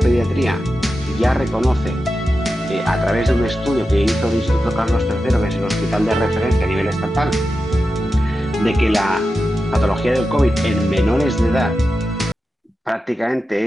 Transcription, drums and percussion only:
0.01 kick loud
0.01 closed hi-hat medium
0.01 tambourine soft
0.24 closed hi-hat soft
0.42 closed hi-hat medium
0.42 tambourine soft
0.66 closed hi-hat medium
0.83 snare loud
0.83 closed hi-hat medium
0.83 tambourine medium
1.06 snare soft
1.24 kick medium
1.24 closed hi-hat medium
1.24 tambourine soft
1.47 closed hi-hat medium
1.63 kick medium
1.63 closed hi-hat medium
1.63 tambourine soft
1.87 closed hi-hat soft
2.05 closed hi-hat medium
2.05 tambourine soft
2.26 kick medium
2.26 closed hi-hat soft
2.45 snare loud
2.45 closed hi-hat medium
2.45 tambourine medium
2.68 closed hi-hat soft
2.86 closed hi-hat medium
2.86 tambourine soft
3.08 closed hi-hat soft
3.26 kick loud
3.26 closed hi-hat medium
3.26 tambourine medium
3.48 closed hi-hat soft
3.66 closed hi-hat medium
3.66 tambourine soft
3.89 kick medium
3.89 closed hi-hat medium
4.07 snare loud
4.07 closed hi-hat medium
4.07 tambourine medium
4.31 snare soft
4.47 kick medium
4.47 closed hi-hat medium
4.71 closed hi-hat medium
4.88 kick medium
4.88 closed hi-hat loud
5.11 closed hi-hat soft
5.29 kick loud
5.29 closed hi-hat medium
5.29 tambourine soft
5.51 closed hi-hat soft
5.70 snare loud
5.70 closed hi-hat medium
5.70 tambourine medium
5.93 closed hi-hat soft
6.11 closed hi-hat medium
6.11 tambourine medium
6.33 closed hi-hat medium
6.51 kick loud
6.51 closed hi-hat medium
6.51 tambourine soft
6.92 closed hi-hat medium
6.92 tambourine medium
7.15 closed hi-hat medium
7.32 snare loud
7.32 closed hi-hat medium
7.32 tambourine medium
7.73 kick medium
7.73 closed hi-hat medium
7.73 tambourine soft
7.96 closed hi-hat medium
8.12 kick medium
8.12 closed hi-hat loud
8.54 closed hi-hat medium
8.54 tambourine soft
8.75 kick medium
8.75 closed hi-hat soft
8.95 snare loud
8.95 closed hi-hat medium
8.95 tambourine medium
9.17 closed hi-hat soft
9.35 closed hi-hat medium
9.35 tambourine medium
9.57 closed hi-hat soft
9.75 kick loud
9.75 closed hi-hat medium
9.75 tambourine medium
9.98 closed hi-hat soft
10.15 closed hi-hat medium
10.15 tambourine soft
10.38 kick medium
10.38 closed hi-hat medium
10.56 snare loud
10.56 closed hi-hat medium
10.56 tambourine medium
10.80 snare soft
10.97 kick medium
10.97 closed hi-hat medium
11.20 closed hi-hat medium
11.38 kick medium
11.38 closed hi-hat loud
11.38 tambourine soft
11.60 closed hi-hat soft
11.79 kick medium
11.79 closed hi-hat medium
11.79 tambourine soft
12.01 closed hi-hat soft
12.20 snare loud
12.20 closed hi-hat medium
12.20 tambourine medium

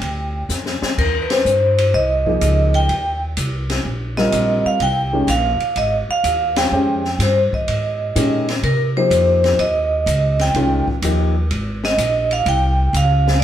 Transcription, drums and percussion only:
0.01 ride soft
0.49 snare soft
0.49 hi-hat pedal soft
0.66 snare soft
0.82 snare medium
0.98 kick medium
0.98 crash medium
1.30 snare medium
1.30 ride medium
1.46 hi-hat pedal soft
1.78 ride medium
2.26 kick soft
2.41 hi-hat pedal medium
2.41 ride medium
2.74 ride soft
2.89 ride soft
3.37 hi-hat pedal soft
3.37 ride medium
3.70 snare medium
3.70 ride medium
4.17 snare soft
4.32 hi-hat pedal soft
4.32 ride medium
4.80 ride soft
5.28 hi-hat pedal medium
5.28 ride medium
5.60 ride soft
5.76 ride soft
6.24 hi-hat pedal medium
6.24 ride medium
6.56 snare medium
6.56 ride medium
7.04 snare soft
7.20 snare soft
7.20 hi-hat pedal soft
7.20 ride medium
7.53 kick soft
7.68 ride medium
8.16 hi-hat pedal medium
8.16 ride medium
8.48 snare soft
8.48 ride soft
8.63 ride soft
9.11 hi-hat pedal soft
9.11 ride medium
9.44 snare soft
9.44 ride soft
9.59 ride medium
10.07 hi-hat pedal medium
10.07 ride medium
10.39 snare soft
10.39 ride soft
10.54 ride soft
10.88 kick medium
11.02 hi-hat pedal medium
11.02 ride medium
11.51 ride medium
11.84 snare medium
11.98 hi-hat pedal medium
11.98 ride medium
12.31 ride soft
12.46 ride medium
12.94 hi-hat pedal medium
12.94 ride medium
13.27 snare medium

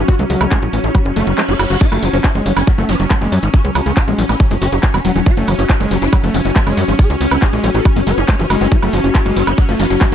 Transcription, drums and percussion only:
0.08 kick loud
0.08 closed hi-hat loud
0.19 closed hi-hat medium
0.30 open hi-hat loud
0.41 closed hi-hat medium
0.41 high woodblock medium
0.52 kick loud
0.52 clap loud
0.52 closed hi-hat medium
0.62 closed hi-hat medium
0.73 open hi-hat medium
0.84 closed hi-hat medium
0.95 kick loud
0.95 closed hi-hat loud
0.95 high woodblock soft
1.06 closed hi-hat medium
1.16 open hi-hat loud
1.27 closed hi-hat medium
1.38 clap loud
1.38 closed hi-hat medium
1.49 closed hi-hat medium
1.59 open hi-hat medium
1.59 high woodblock medium
1.70 closed hi-hat medium
1.81 kick loud
1.81 closed hi-hat loud
1.81 crash loud
1.81 shaker soft
1.92 closed hi-hat medium
1.92 high woodblock soft
2.02 open hi-hat loud
2.02 shaker medium
2.13 closed hi-hat medium
2.13 shaker medium
2.24 kick loud
2.24 clap loud
2.24 closed hi-hat loud
2.24 shaker soft
2.35 closed hi-hat medium
2.46 open hi-hat loud
2.46 shaker medium
2.57 closed hi-hat medium
2.57 high woodblock medium
2.57 shaker medium
2.67 kick loud
2.67 closed hi-hat loud
2.67 shaker soft
2.78 closed hi-hat medium
2.89 open hi-hat loud
2.89 shaker medium
2.99 closed hi-hat medium
2.99 shaker medium
3.10 kick loud
3.10 clap loud
3.10 closed hi-hat loud
3.10 high woodblock soft
3.10 shaker soft
3.21 closed hi-hat medium
3.32 open hi-hat loud
3.32 shaker medium
3.43 closed hi-hat medium
3.43 shaker soft
3.54 kick loud
3.54 closed hi-hat loud
3.54 shaker soft
3.65 closed hi-hat medium
3.75 open hi-hat loud
3.75 high woodblock medium
3.75 shaker medium
3.86 closed hi-hat medium
3.86 shaker medium
3.97 kick loud
3.97 clap loud
3.97 closed hi-hat medium
3.97 shaker soft
4.08 closed hi-hat medium
4.18 open hi-hat loud
4.18 shaker loud
4.29 closed hi-hat medium
4.29 high woodblock soft
4.29 shaker medium
4.39 kick loud
4.39 closed hi-hat medium
4.39 shaker soft
4.51 open hi-hat medium
4.62 open hi-hat loud
4.62 shaker medium
4.72 closed hi-hat medium
4.72 shaker medium
4.83 kick loud
4.83 clap loud
4.83 closed hi-hat medium
4.83 shaker soft
4.94 closed hi-hat medium
4.94 high woodblock medium
5.05 open hi-hat loud
5.05 shaker medium
5.15 closed hi-hat medium
5.15 shaker medium
5.26 kick loud
5.26 closed hi-hat medium
5.26 shaker soft
5.37 closed hi-hat medium
5.47 open hi-hat loud
5.47 high woodblock soft
5.47 shaker loud
5.59 closed hi-hat medium
5.59 shaker medium
5.70 kick loud
5.70 clap loud
5.70 closed hi-hat medium
5.70 shaker soft
5.80 closed hi-hat medium
5.91 open hi-hat loud
5.91 shaker medium
6.02 closed hi-hat medium
6.02 shaker medium
6.13 kick loud
6.13 closed hi-hat medium
6.13 high woodblock medium
6.13 shaker soft
6.24 closed hi-hat medium
6.34 open hi-hat loud
6.34 shaker loud
6.45 closed hi-hat medium
6.45 shaker medium
6.56 kick loud
6.56 clap loud
6.56 closed hi-hat medium
6.56 shaker soft
6.67 closed hi-hat medium
6.67 high woodblock soft
6.77 open hi-hat loud
6.77 shaker medium
6.88 closed hi-hat medium
6.88 shaker medium
6.99 kick loud
6.99 closed hi-hat medium
6.99 shaker soft
7.10 closed hi-hat soft
7.20 open hi-hat loud
7.20 shaker medium
7.31 high woodblock medium
7.31 shaker medium
7.42 kick loud
7.42 clap loud
7.42 closed hi-hat medium
7.42 shaker soft
7.53 closed hi-hat soft
7.64 open hi-hat loud
7.64 shaker loud
7.75 closed hi-hat medium
7.75 shaker medium
7.85 kick loud
7.85 closed hi-hat medium
7.85 high woodblock soft
7.85 shaker soft
7.96 open hi-hat medium
8.07 open hi-hat loud
8.07 shaker loud
8.18 closed hi-hat soft
8.18 shaker soft
8.28 kick loud
8.28 clap loud
8.28 closed hi-hat medium
8.28 shaker soft
8.39 closed hi-hat medium
8.50 open hi-hat loud
8.50 high woodblock medium
8.50 shaker loud
8.61 closed hi-hat soft
8.61 shaker medium
8.71 kick loud
8.71 closed hi-hat medium
8.71 shaker soft
8.82 closed hi-hat medium
8.82 high woodblock soft
8.93 open hi-hat loud
8.93 shaker loud
9.04 closed hi-hat medium
9.04 shaker medium
9.15 kick loud
9.15 clap loud
9.15 closed hi-hat medium
9.15 shaker soft
9.26 closed hi-hat soft
9.36 open hi-hat loud
9.36 shaker medium
9.47 high woodblock medium
9.47 shaker medium
9.58 kick loud
9.58 closed hi-hat medium
9.58 shaker soft
9.69 closed hi-hat medium
9.79 open hi-hat loud
9.79 shaker loud
9.90 closed hi-hat medium
9.90 shaker medium
10.01 kick loud
10.01 clap loud
10.01 closed hi-hat medium
10.01 high woodblock soft
10.01 shaker soft

